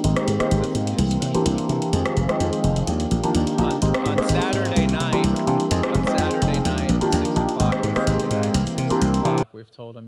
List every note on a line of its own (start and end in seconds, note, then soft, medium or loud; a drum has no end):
0.03 0.13 G#1 medium
0.03 0.75 D#3 medium
0.03 0.25 G#3 medium
0.03 0.75 G#3 loud
0.03 0.98 G#3 medium
0.03 0.25 A#3 medium
0.03 0.26 C4 medium
0.03 0.75 C4 medium
0.03 0.26 D#4 medium
0.03 0.26 G4 medium
0.03 0.73 G4 loud
0.03 0.98 G5 medium
0.03 1.91 C6 medium
0.03 closed hi-hat medium
0.16 cross-stick medium
0.16 closed hi-hat soft
0.27 0.36 G#2 medium
0.27 closed hi-hat medium
0.39 0.97 G#3 loud
0.39 0.97 A#3 medium
0.39 0.97 C4 medium
0.39 0.97 D#4 medium
0.39 0.97 G4 loud
0.39 muted slap bass stroke soft
0.39 cross-stick medium
0.39 closed hi-hat soft
0.51 0.60 G#1 medium
0.51 closed hi-hat medium
0.64 closed hi-hat soft
0.74 0.92 G#2 medium
0.74 0.98 G#3 soft
0.74 0.98 C4 soft
0.74 0.98 G4 medium
0.74 closed hi-hat medium
0.87 closed hi-hat soft
0.97 1.15 C2 medium
0.97 1.44 E3 medium
0.97 1.45 A#3 medium
0.97 1.46 C4 medium
0.97 1.47 G4 medium
0.97 1.92 A#4 medium
0.97 1.92 E5 medium
0.97 closed hi-hat medium
1.11 closed hi-hat soft
1.22 1.31 C3 medium
1.22 closed hi-hat medium
1.34 1.43 E3 medium
1.34 1.43 A#3 medium
1.34 1.43 C4 medium
1.34 1.43 D4 medium
1.34 1.43 G4 medium
1.34 muted slap bass stroke soft
1.34 closed hi-hat soft
1.45 1.54 C2 medium
1.45 1.92 E3 medium
1.45 1.66 E3 medium
1.45 1.66 A#3 medium
1.45 1.93 A#3 medium
1.45 1.67 C4 medium
1.45 1.93 C4 medium
1.45 1.67 D4 medium
1.45 1.67 G4 medium
1.45 1.94 G4 medium
1.45 closed hi-hat medium
1.58 closed hi-hat soft
1.69 1.78 C3 medium
1.69 1.90 E3 medium
1.69 1.90 A#3 medium
1.69 1.90 C4 medium
1.69 1.90 D4 medium
1.69 1.91 G4 medium
1.69 closed hi-hat soft
1.82 closed hi-hat soft
1.92 2.02 F2 medium
1.92 2.86 D#3 medium
1.92 2.14 F3 medium
1.92 2.14 G#3 medium
1.92 2.86 G#3 medium
1.92 2.64 G#3 medium
1.92 2.14 C4 medium
1.92 2.63 C4 medium
1.92 2.15 D#4 medium
1.92 2.15 G4 medium
1.92 2.62 G#4 loud
1.92 2.87 F5 medium
1.92 2.87 D#6 medium
1.92 closed hi-hat medium
2.06 cross-stick medium
2.06 closed hi-hat soft
2.17 2.25 F1 medium
2.17 closed hi-hat medium
2.28 2.86 F3 loud
2.28 2.86 G#3 medium
2.28 2.86 C4 medium
2.28 2.86 D#4 medium
2.28 2.87 G5 loud
2.28 muted slap bass stroke soft
2.28 cross-stick medium
2.28 closed hi-hat soft
2.40 2.49 F2 medium
2.40 closed hi-hat medium
2.53 closed hi-hat soft
2.63 2.81 F1 medium
2.63 2.87 G#3 soft
2.63 2.88 C4 medium
2.63 2.87 G#4 medium
2.63 closed hi-hat medium
2.76 closed hi-hat soft
2.87 3.04 D#2 medium
2.87 3.33 F3 medium
2.87 3.34 A#3 medium
2.87 3.35 D4 medium
2.87 3.81 G4 medium
2.87 3.36 G4 medium
2.87 3.81 F5 medium
2.87 3.81 D6 medium
2.87 closed hi-hat medium
3.00 closed hi-hat soft
3.11 3.20 A#1 medium
3.11 closed hi-hat medium
3.23 3.56 D#3 medium
3.23 3.56 F3 medium
3.23 3.56 A#3 medium
3.23 3.56 D4 medium
3.23 3.56 G4 medium
3.23 closed hi-hat soft
3.34 3.43 D#2 medium
3.34 3.82 F3 medium
3.34 3.81 A#3 medium
3.34 3.82 D4 medium
3.34 3.82 G4 medium
3.34 closed hi-hat medium
3.47 closed hi-hat soft
3.58 3.67 A#1 medium
3.58 3.72 F3 medium
3.58 3.72 A#3 medium
3.58 3.72 D4 medium
3.58 3.73 D#4 medium
3.58 3.73 G4 loud
3.58 closed hi-hat soft
3.71 closed hi-hat soft
3.82 3.91 G#1 medium
3.82 4.03 G#3 medium
3.82 4.76 G#3 medium
3.82 4.03 A#3 medium
3.82 4.76 C4 medium
3.82 4.04 C4 medium
3.82 4.04 D#4 medium
3.82 4.53 D#4 loud
3.82 4.04 G4 medium
3.82 4.51 G4 medium
3.82 4.76 G5 medium
3.82 5.69 C6 medium
3.82 closed hi-hat medium
3.94 cross-stick medium
3.94 closed hi-hat soft
4.06 4.14 G#2 medium
4.06 closed hi-hat medium
4.17 4.75 G#3 loud
4.17 4.75 A#3 medium
4.17 4.75 C4 medium
4.17 4.75 D#4 medium
4.17 4.75 G4 loud
4.17 muted slap bass stroke soft
4.17 cross-stick medium
4.17 closed hi-hat soft
4.29 4.38 G#1 medium
4.29 closed hi-hat medium
4.42 closed hi-hat soft
4.52 4.70 G#2 medium
4.52 4.77 D#4 soft
4.52 4.76 G4 medium
4.52 closed hi-hat medium
4.65 closed hi-hat soft
4.76 4.93 C2 medium
4.76 5.22 G3 medium
4.76 5.23 A#3 medium
4.76 5.24 E4 medium
4.76 5.24 G4 medium
4.76 5.70 A#4 medium
4.76 5.70 E5 medium
4.76 closed hi-hat medium
4.89 closed hi-hat soft
5.00 5.09 C3 medium
5.00 closed hi-hat medium
5.12 5.44 E3 medium
5.12 5.44 A#3 medium
5.12 5.45 C4 medium
5.12 5.45 D4 medium
5.12 5.45 G4 medium
5.12 muted slap bass stroke soft
5.12 closed hi-hat soft
5.23 5.32 C2 medium
5.23 5.71 G3 medium
5.23 5.70 A#3 medium
5.23 5.71 E4 medium
5.23 5.72 G4 medium
5.23 closed hi-hat medium
5.36 closed hi-hat soft
5.47 5.56 C3 medium
5.47 5.61 E3 medium
5.47 5.61 A#3 medium
5.47 5.61 C4 medium
5.47 5.61 D4 medium
5.47 5.61 G4 loud
5.47 closed hi-hat soft
5.60 closed hi-hat soft
5.70 5.80 F2 medium
5.70 5.92 F3 medium
5.70 5.92 G#3 medium
5.70 6.64 G#3 medium
5.70 6.42 C4 medium
5.70 5.92 C4 medium
5.70 5.92 D#4 medium
5.70 6.43 D#4 medium
5.70 5.93 G4 medium
5.70 6.40 G#4 medium
5.70 7.58 F5 medium
5.70 6.64 D#6 medium
5.70 closed hi-hat medium
5.83 cross-stick medium
5.83 closed hi-hat soft
5.95 6.03 F1 medium
5.95 closed hi-hat medium
6.06 6.63 F3 loud
6.06 6.64 G#3 medium
6.06 6.64 C4 medium
6.06 6.64 D#4 medium
6.06 6.64 G5 loud
6.06 cross-stick medium
6.06 closed hi-hat soft
6.18 6.27 F2 medium
6.18 closed hi-hat medium
6.31 closed hi-hat soft
6.41 6.59 F1 medium
6.41 6.66 D#4 soft
6.41 6.65 G#4 medium
6.41 closed hi-hat medium
6.54 closed hi-hat soft
6.64 6.82 D#2 medium
6.64 7.10 F3 medium
6.64 7.11 A#3 medium
6.64 7.12 D4 medium
6.64 7.59 G4 medium
6.64 7.14 G4 medium
6.64 7.59 D6 medium
6.64 closed hi-hat medium
6.78 closed hi-hat soft
6.89 6.98 A#1 medium
6.89 closed hi-hat medium
7.01 7.34 D#3 medium
7.01 7.33 F3 medium
7.01 7.33 A#3 medium
7.01 7.33 D4 medium
7.01 7.34 G4 medium
7.01 muted slap bass stroke soft
7.01 closed hi-hat soft
7.12 7.21 D#2 medium
7.12 7.59 F3 medium
7.12 7.59 A#3 medium
7.12 7.60 D4 medium
7.12 7.60 G4 medium
7.12 closed hi-hat medium
7.25 closed hi-hat soft
7.36 7.45 A#1 loud
7.36 7.50 F3 medium
7.36 7.50 A#3 medium
7.36 7.50 D4 medium
7.36 7.50 D#4 medium
7.36 7.50 G4 loud
7.36 closed hi-hat soft
7.49 closed hi-hat soft
7.59 7.68 G#1 medium
7.59 8.30 D#3 medium
7.59 7.81 G#3 medium
7.59 8.31 G#3 medium
7.59 8.53 G#3 medium
7.59 7.81 A#3 medium
7.59 7.81 C4 medium
7.59 8.31 C4 medium
7.59 7.81 D#4 medium
7.59 7.81 G4 medium
7.59 8.29 G4 loud
7.59 8.53 G5 medium
7.59 9.43 C6 loud
7.59 closed hi-hat medium
7.72 cross-stick medium
7.72 closed hi-hat soft
7.83 7.92 G#2 medium
7.83 closed hi-hat medium
7.95 8.52 G#3 loud
7.95 8.53 A#3 medium
7.95 8.53 C4 medium
7.95 8.53 D#4 medium
7.95 8.53 G4 loud
7.95 muted slap bass stroke soft
7.95 cross-stick medium
7.95 closed hi-hat soft
8.07 8.16 G#1 medium
8.07 closed hi-hat medium
8.20 closed hi-hat soft
8.30 8.48 G#2 medium
8.30 8.54 G#3 soft
8.30 8.54 C4 soft
8.30 8.54 G4 medium
8.30 closed hi-hat medium
8.43 closed hi-hat soft
8.53 8.63 C2 medium
8.53 8.99 E3 medium
8.53 9.00 A#3 medium
8.53 9.01 C4 medium
8.53 9.02 G4 medium
8.53 9.43 A#4 medium
8.53 9.43 E5 medium
8.53 closed hi-hat medium
8.67 closed hi-hat soft
8.78 8.87 C3 medium
8.78 closed hi-hat medium
8.90 9.22 E3 medium
8.90 9.22 A#3 medium
8.90 9.23 C4 medium
8.90 9.23 D4 medium
8.90 9.23 G4 medium
8.90 muted slap bass stroke soft
8.90 closed hi-hat soft
9.01 9.18 C2 medium
9.01 9.43 E3 medium
9.01 9.43 A#3 medium
9.01 9.43 C4 medium
9.01 9.43 G4 medium
9.01 closed hi-hat medium
9.14 closed hi-hat soft
9.25 9.42 C3 medium
9.25 9.39 E3 medium
9.25 9.39 A#3 medium
9.25 9.39 C4 medium
9.25 9.39 D4 medium
9.25 9.39 G4 loud
9.25 closed hi-hat soft
9.38 closed hi-hat soft